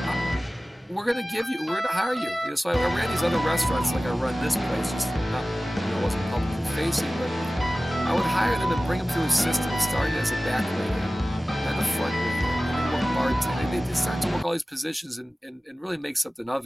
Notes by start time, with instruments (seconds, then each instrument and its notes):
Already playing: fingered electric bass B1
0.01 distorted electric guitar E2 B2, lead electric guitar B5, open hi-hat
0.06 distorted electric guitar E3
0.16 distorted electric guitar E3
0.20 distorted electric guitar B2
0.33 kick, crash
1.09 lead electric guitar G5
1.40 lead electric guitar G5
1.69 lead electric guitar E5
2.17 lead electric guitar E5
2.73 fingered electric bass E1, distorted electric guitar E2 B2, lead electric guitar B5, kick, crash
2.77 distorted electric guitar E3
2.88 distorted electric guitar B2 E3, lead electric guitar G5
3.04 lead electric guitar E5, open hi-hat
3.19 distorted electric guitar E3, lead electric guitar D5
3.23 distorted electric guitar B2
3.33 fingered electric bass B1, distorted electric guitar E2 B2, lead electric guitar B4, snare, open hi-hat
3.39 distorted electric guitar E3
3.65 distorted electric guitar E2 B2, kick, open hi-hat
3.69 distorted electric guitar E3
3.80 muted distorted electric guitar stroke
3.95 fingered electric bass B1, kick, open hi-hat
4.25 distorted electric guitar E2 B2, open hi-hat
4.29 distorted electric guitar E3
4.41 muted distorted electric guitar stroke
4.55 fingered electric bass B1, distorted electric guitar E2 B2, snare, open hi-hat
4.60 distorted electric guitar E3
4.85 distorted electric guitar E2 B2, open hi-hat
4.90 distorted electric guitar E3
5.01 distorted electric guitar B2 E3
5.16 fingered electric bass A1, distorted electric guitar A2 E3, kick, open hi-hat
5.21 distorted electric guitar A3
5.32 distorted electric guitar A3
5.36 distorted electric guitar E3
5.46 open hi-hat
5.63 distorted electric guitar A3
5.67 distorted electric guitar E3
5.76 fingered electric bass F#2, distorted electric guitar A2 E3, snare, open hi-hat
5.81 distorted electric guitar A3
6.06 distorted electric guitar A2 E3, kick, open hi-hat
6.10 distorted electric guitar A3
6.23 muted distorted electric guitar stroke
6.36 fingered electric bass E2, kick, open hi-hat
6.65 fingered electric bass C#2, distorted electric guitar A2 E3, open hi-hat
6.69 distorted electric guitar A3
6.81 muted distorted electric guitar stroke
6.97 fingered electric bass E2, distorted electric guitar A2 E3 A3, snare, open hi-hat
7.24 distorted electric guitar A2 E3 A3, open hi-hat
7.40 distorted electric guitar E3 A3
7.55 fingered electric bass E1, distorted electric guitar E2 B2, kick, open hi-hat
7.59 distorted electric guitar E3, lead electric guitar B5
7.72 distorted electric guitar B2 E3
7.76 lead electric guitar G5
7.88 lead electric guitar E5, open hi-hat
8.02 distorted electric guitar B2 E3, lead electric guitar D5
8.16 fingered electric bass B1, distorted electric guitar E2 B2 E3, lead electric guitar B4, snare, open hi-hat
8.47 distorted electric guitar E2 B2, kick, open hi-hat
8.53 distorted electric guitar E3
8.64 muted distorted electric guitar stroke
8.77 fingered electric bass B1, kick, open hi-hat
9.07 distorted electric guitar E2 B2 E3, lead electric guitar G5, open hi-hat
9.24 muted distorted electric guitar stroke
9.37 fingered electric bass G#1, distorted electric guitar E2 B2, lead electric guitar G5, snare, open hi-hat
9.43 distorted electric guitar E3
9.67 distorted electric guitar E2 B2 E3, lead electric guitar B5, open hi-hat
9.82 distorted electric guitar B2 E3
9.98 fingered electric bass A1, distorted electric guitar A2 E3 A3, lead electric guitar A5, kick, open hi-hat
10.14 distorted electric guitar A3
10.18 distorted electric guitar E3
10.28 open hi-hat
10.44 distorted electric guitar E3 A3
10.58 fingered electric bass F#2, distorted electric guitar A2 E3, snare, open hi-hat
10.64 distorted electric guitar A3
10.89 distorted electric guitar A2 E3 A3, kick, open hi-hat
11.06 muted distorted electric guitar stroke
11.20 fingered electric bass E2, kick, open hi-hat
11.49 fingered electric bass C#2, distorted electric guitar A2 E3, lead electric guitar G5, open hi-hat
11.54 distorted electric guitar A3
11.66 muted distorted electric guitar stroke
11.79 fingered electric bass E2, distorted electric guitar A2 E3, lead electric guitar G5, snare, open hi-hat
11.83 distorted electric guitar A3
12.07 distorted electric guitar A2 E3, lead electric guitar B5, open hi-hat
12.12 distorted electric guitar A3
12.23 distorted electric guitar E3 A3
12.39 fingered electric bass E1, distorted electric guitar E2 B2 E3, lead electric guitar B5, kick, crash
12.54 distorted electric guitar E3
12.59 distorted electric guitar B2, lead electric guitar G5
12.72 lead electric guitar E5, open hi-hat
12.86 distorted electric guitar E3, lead electric guitar D5
12.90 distorted electric guitar B2
13.00 fingered electric bass B1, distorted electric guitar E2 B2, lead electric guitar B4, snare, open hi-hat
13.04 distorted electric guitar E3
13.30 distorted electric guitar E2 B2 E3, kick, open hi-hat
13.48 muted distorted electric guitar stroke
13.62 fingered electric bass B1, kick, open hi-hat
13.91 distorted electric guitar E2 B2 E3, open hi-hat
14.07 muted distorted electric guitar stroke
14.21 fingered electric bass G#1, distorted electric guitar E2 B2, snare, open hi-hat
14.25 distorted electric guitar E3